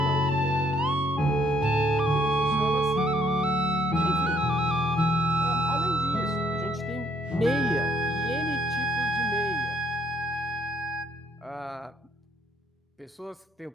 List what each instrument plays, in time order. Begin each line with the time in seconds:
Already playing: harp F#2 C#3 A3 B3 E4, recorder A5, tin whistle B5
0.24 tin whistle B5
0.29 harp C#4, tin whistle A5
0.74 tin whistle C#6
1.17 harp D2, recorder G#5
1.61 harp A2, tin whistle A5
1.99 tin whistle D6
2.06 harp D3, tin whistle C#6
2.51 harp A3
2.95 harp F#3, recorder F#5, tin whistle D6
3.07 tin whistle E6
3.13 tin whistle D6
3.22 tin whistle C#6
3.27 tin whistle D6
3.44 tin whistle E6
3.91 harp E2, recorder G#5, tin whistle E6
4.27 tin whistle F#6
4.37 tin whistle E6
4.42 harp B2
4.50 tin whistle D6
4.58 tin whistle E6
4.71 tin whistle D6
4.97 harp E3, tin whistle E6
5.54 harp B3
6.13 harp G#3, recorder E5
6.78 recorder E5
7.31 harp E2
7.37 harp B2
7.44 harp E4, recorder G#5, tin whistle G#6
7.50 harp G#4
7.56 harp B4
7.62 harp G#5